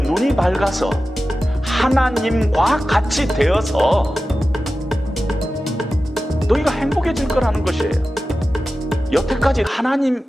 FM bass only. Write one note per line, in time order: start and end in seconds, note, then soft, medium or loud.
0.30 0.68 B1 medium
0.66 0.93 F#1 medium
0.92 1.09 B1 medium
1.16 1.48 F#1 medium
1.55 1.86 B1 medium
1.92 2.01 C#2 loud
2.30 2.68 C#2 medium
2.66 2.93 G#1 medium
2.92 3.09 C#2 medium
3.17 3.48 G#1 medium
3.55 3.86 C#2 medium
3.92 4.01 C#2 loud
4.30 4.68 C#2 medium
4.66 4.93 G#1 medium
4.91 5.09 C#2 medium
5.17 5.42 G#1 medium
5.91 6.01 D#2 loud
6.30 6.68 D#2 medium
6.66 6.93 D#1 medium
6.92 7.09 D#2 medium
7.16 7.48 D#1 loud
7.55 7.86 D#2 medium
7.92 8.01 D#2 loud
8.30 8.68 D#2 medium
8.66 8.93 D#1 medium
8.92 9.09 D#2 medium
9.17 9.48 D#1 medium
9.55 9.67 D#2 medium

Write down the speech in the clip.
눈이 밝아서 하나님과 같이 되어서 너희가 행복해질 거라는 것이에요. 여태까지 하나님